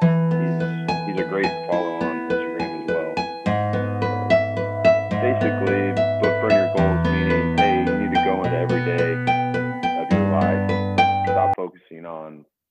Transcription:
nylon-string guitar
0.01 E3
0.31 B3
0.60 B4
0.88 G#5
1.17 B4
1.44 G#5
1.72 E4
2.01 B3
2.30 B4
2.60 G#5
2.88 B4
3.17 G#5
3.46 G#2
3.73 B3
4.02 B4
4.30 E5
4.57 B4
4.85 E5
5.11 G#2
5.41 B3
5.67 B4
5.97 E5
6.23 B4
6.50 E5
6.77 E2
7.04 B3
7.30 B4
7.58 G5
7.87 B4
8.15 G5
8.44 B2
8.69 B3
8.98 B4
9.27 G5
9.54 B4
9.83 G5
10.11 G2
10.41 B3
10.69 B4
10.98 G5
11.27 B4

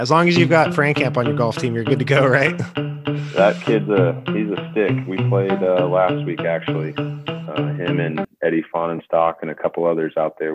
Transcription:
clean electric guitar
0.36 C3
0.66 F3
0.96 D3
1.26 D3
1.57 E3
1.87 D3
2.17 D3
2.47 F3
2.77 D3
3.07 D3
3.38 F3
3.67 D3
3.97 C3
4.28 F3
4.57 E3
4.89 C3
5.18 B2
5.50 G3
5.78 D3
6.09 D3
6.39 E3
6.68 D3
6.98 D3
7.28 E3
7.58 D3
7.88 D3
8.18 G3

